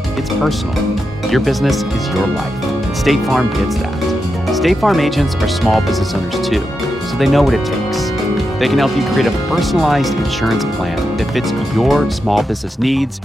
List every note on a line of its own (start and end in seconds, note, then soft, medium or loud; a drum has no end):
0.00 0.28 D#5 medium
0.04 0.44 G#1 medium
0.04 0.73 G#2 medium
0.04 0.73 G#3 soft
0.04 0.74 C4 soft
0.04 0.74 D#4 medium
0.04 kick loud
0.04 closed hi-hat medium
0.30 0.45 G#3 medium
0.30 0.45 C4 medium
0.30 0.45 D#4 medium
0.30 0.45 C5 medium
0.30 cross-stick loud
0.30 closed hi-hat medium
0.51 0.73 D#2 medium
0.51 closed hi-hat medium
0.76 0.95 C2 medium
0.76 0.91 G#3 medium
0.76 0.91 C4 medium
0.76 0.91 D#4 medium
0.76 0.91 C5 medium
0.76 cross-stick loud
0.76 closed hi-hat medium
0.97 1.37 G#1 medium
0.97 1.21 G#3 soft
0.97 1.21 C4 soft
0.97 1.21 D#4 soft
0.97 kick loud
0.97 closed hi-hat medium
1.23 1.37 G#3 medium
1.23 1.38 C4 medium
1.23 1.38 D#4 medium
1.23 1.38 C5 medium
1.23 cross-stick loud
1.23 closed hi-hat medium
1.44 1.84 C2 medium
1.44 1.88 G#4 medium
1.44 1.88 C5 medium
1.44 1.92 D#5 medium
1.44 closed hi-hat medium
1.69 1.84 G#3 medium
1.69 1.84 C4 medium
1.69 1.84 D#4 medium
1.69 1.84 C5 medium
1.69 kick medium
1.69 cross-stick loud
1.69 closed hi-hat medium
1.90 2.30 C#2 medium
1.90 2.58 C#3 medium
1.90 2.23 F3 soft
1.90 2.23 C4 soft
1.90 2.23 D#4 medium
1.90 2.80 F4 medium
1.90 2.80 G#4 medium
1.90 2.17 C#5 medium
1.90 kick loud
1.90 closed hi-hat medium
2.16 2.30 G#3 medium
2.16 2.30 C#4 medium
2.16 2.31 F4 medium
2.16 2.31 C5 medium
2.16 2.38 F5 medium
2.16 cross-stick loud
2.16 closed hi-hat medium
2.37 2.59 C2 medium
2.37 2.49 C#5 medium
2.37 closed hi-hat medium
2.62 2.80 G#1 medium
2.62 2.77 G#3 medium
2.62 2.77 C#4 medium
2.62 2.77 F4 medium
2.62 2.77 C#5 medium
2.62 2.84 C#5 medium
2.62 cross-stick loud
2.62 closed hi-hat medium
2.83 3.23 A#1 medium
2.83 3.51 A#2 medium
2.83 3.72 G#3 soft
2.83 3.72 C4 soft
2.83 3.72 D4 medium
2.83 3.72 F4 medium
2.83 3.31 A#4 medium
2.83 kick loud
2.83 closed hi-hat medium
3.08 3.23 G#3 medium
3.08 3.23 D4 medium
3.08 3.23 F4 medium
3.08 3.23 A#4 medium
3.08 cross-stick loud
3.08 closed hi-hat medium
3.30 3.69 D2 medium
3.30 3.56 G#4 medium
3.30 closed hi-hat medium
3.55 3.69 G#3 medium
3.55 3.76 C#4 soft
3.55 3.69 D4 medium
3.55 3.69 F4 medium
3.55 3.69 G#4 medium
3.55 4.19 G#4 medium
3.55 kick medium
3.55 cross-stick loud
3.55 closed hi-hat medium
3.76 4.15 D#2 medium
3.76 4.44 D#3 medium
3.76 4.65 F#3 medium
3.76 4.65 C#4 soft
3.76 4.66 F4 medium
3.76 kick medium
3.76 closed hi-hat medium
4.01 4.16 A#3 medium
4.01 4.16 D#4 medium
4.01 4.16 F#4 medium
4.01 4.16 C#5 medium
4.01 cross-stick loud
4.01 closed hi-hat medium
4.22 4.44 F2 medium
4.22 closed hi-hat medium
4.47 4.69 D#2 medium
4.47 4.62 A#3 medium
4.47 4.62 D#4 medium
4.47 4.62 F#4 medium
4.47 4.62 D#5 medium
4.47 cross-stick loud
4.47 closed hi-hat medium
4.68 5.08 C#2 medium
4.68 5.37 C#3 medium
4.68 5.58 F3 medium
4.68 5.58 B3 soft
4.68 5.58 D#4 medium
4.68 kick medium
4.68 closed hi-hat medium
4.94 5.08 B3 medium
4.94 5.08 D#4 medium
4.94 5.09 F4 medium
4.94 5.09 C#5 medium
4.94 cross-stick loud
4.94 closed hi-hat medium
5.15 5.55 F1 medium
5.15 5.59 F4 medium
5.15 5.59 G#4 medium
5.15 5.63 C#5 medium
5.15 closed hi-hat medium
5.40 5.55 B3 medium
5.40 5.55 D#4 medium
5.40 5.55 F4 medium
5.40 5.55 D#5 medium
5.40 kick medium
5.40 cross-stick loud
5.40 closed hi-hat medium
5.61 6.01 F#1 medium
5.61 5.94 F3 soft
5.61 5.94 G#3 soft
5.61 5.94 A#3 medium
5.61 5.97 F4 medium
5.61 5.85 C5 medium
5.61 kick loud
5.61 closed hi-hat medium
5.87 6.01 A#3 medium
5.87 6.01 F4 medium
5.87 6.01 F#4 medium
5.87 5.96 C#5 medium
5.87 6.01 C#5 medium
5.87 cross-stick loud
5.87 closed hi-hat medium
5.98 6.54 F4 medium
5.98 6.53 A#4 medium
5.98 6.33 C#5 medium
6.08 6.30 A#1 medium
6.08 closed hi-hat medium
6.33 6.51 C2 medium
6.33 6.48 A#3 medium
6.33 6.48 F4 medium
6.33 6.48 F#4 medium
6.33 6.48 C#5 medium
6.33 6.43 C#5 medium
6.33 cross-stick loud
6.33 closed hi-hat medium
6.53 6.94 C#2 medium
6.53 6.90 C#4 medium
6.53 6.91 F4 medium
6.53 6.91 A#4 medium
6.53 kick loud
6.53 closed hi-hat medium
6.80 6.94 A#3 medium
6.80 6.94 F4 medium
6.80 6.94 F#4 medium
6.80 6.94 A#4 medium
6.80 cross-stick loud
6.80 closed hi-hat medium
6.90 7.44 C#4 medium
6.90 7.44 F4 medium
6.90 7.27 G#4 medium
7.01 7.23 A#1 medium
7.01 closed hi-hat medium
7.26 7.44 G#1 medium
7.26 7.40 A#3 medium
7.26 7.41 F4 medium
7.26 7.41 F#4 medium
7.26 7.48 A#4 medium
7.26 7.41 C#5 medium
7.26 kick medium
7.26 cross-stick loud
7.26 closed hi-hat medium
7.47 7.86 G#1 medium
7.47 8.15 G#2 medium
7.47 9.29 F#3 medium
7.47 9.29 A#3 soft
7.47 9.29 C4 medium
7.47 8.83 D#4 medium
7.47 8.83 F#4 medium
7.47 8.86 C5 loud
7.47 kick medium
7.47 closed hi-hat medium
7.72 7.87 G#3 medium
7.72 7.87 D#4 medium
7.72 7.87 F#4 medium
7.72 7.87 C5 medium
7.72 cross-stick loud
7.72 closed hi-hat medium
7.93 8.15 A#1 medium
7.93 closed hi-hat medium
8.18 8.37 C2 medium
8.18 8.33 G#3 medium
8.18 8.33 D#4 medium
8.18 8.33 F#4 medium
8.18 8.34 G#4 medium
8.18 cross-stick loud
8.18 closed hi-hat medium
8.39 8.86 G#1 medium
8.39 kick loud
8.39 closed hi-hat medium
8.65 8.79 G#3 medium
8.65 8.80 D#4 medium
8.65 8.80 F#4 medium
8.65 8.80 G#4 medium
8.65 cross-stick loud
8.65 closed hi-hat medium
8.86 9.25 C2 medium
8.86 9.30 F#4 medium
8.86 9.30 C5 medium
8.86 9.29 D#5 loud
8.86 snare medium
8.99 snare medium
9.11 9.26 G#3 medium
9.11 9.26 D#4 medium
9.11 9.26 F#4 medium
9.11 9.26 G#4 medium
9.11 snare medium
9.22 snare medium
9.32 9.72 C#2 medium
9.32 10.01 C#3 medium
9.32 11.14 D#3 medium
9.32 11.15 F3 soft
9.32 10.25 C4 medium
9.32 10.22 F4 medium
9.32 10.22 G#4 medium
9.32 9.59 C5 medium
9.32 kick medium
9.32 crash medium
9.57 9.72 G#3 medium
9.57 9.72 C#4 medium
9.57 9.72 F4 medium
9.57 9.72 C5 medium
9.57 9.68 C#5 medium
9.57 cross-stick loud
9.57 closed hi-hat medium
9.78 10.01 A#1 medium
9.78 10.03 A#4 medium
9.78 closed hi-hat medium
10.04 10.22 C2 medium
10.04 10.19 G#3 medium
10.04 10.19 C#4 medium
10.04 10.19 F4 medium
10.04 10.26 A#4 medium
10.04 10.19 C5 medium
10.04 cross-stick loud
10.04 closed hi-hat medium
10.25 10.65 C#2 medium
10.25 11.15 C4 medium
10.25 10.71 F4 medium
10.25 10.73 G#4 medium
10.25 kick loud
10.25 closed hi-hat medium
10.51 10.65 G#3 medium
10.51 10.65 C#4 medium
10.51 10.65 F4 medium
10.51 10.66 G#4 medium
10.51 cross-stick loud
10.51 closed hi-hat medium
10.72 11.11 A1 medium
10.72 10.97 F4 medium
10.72 closed hi-hat medium
10.97 11.12 G#3 medium
10.97 11.18 G#3 soft
10.97 11.12 C#4 medium
10.97 11.87 C#4 medium
10.97 11.12 F4 medium
10.97 11.61 F4 medium
10.97 11.12 C5 medium
10.97 kick medium
10.97 cross-stick loud
10.97 closed hi-hat medium
11.17 11.58 A#1 medium
11.17 11.86 A#2 medium
11.17 11.87 C#3 medium
11.17 11.87 G#3 soft
11.17 11.88 C4 medium
11.17 kick loud
11.17 closed hi-hat medium
11.43 11.58 G#3 medium
11.43 11.58 C#4 medium
11.43 11.58 F4 medium
11.43 11.58 A#4 medium
11.43 cross-stick loud
11.43 closed hi-hat medium
11.65 11.87 C2 medium
11.65 closed hi-hat medium
11.90 12.08 A#1 medium
11.90 12.05 G#3 medium
11.90 12.05 C#4 medium
11.90 12.05 F4 medium
11.90 12.05 C#5 medium
11.90 cross-stick loud
11.90 closed hi-hat medium
12.11 12.44 G#1 medium
12.11 kick loud
12.11 closed hi-hat medium
12.37 12.44 G#3 medium
12.37 12.44 C#4 medium
12.37 12.44 F4 medium
12.37 12.44 A#4 medium
12.37 cross-stick loud
12.37 closed hi-hat medium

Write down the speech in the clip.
it's personal. Your business is your life, and State Farm gets that. State Farm agents are small business owners too, so they know what it takes. They can help you create a personalized insurance plan that fits your small business needs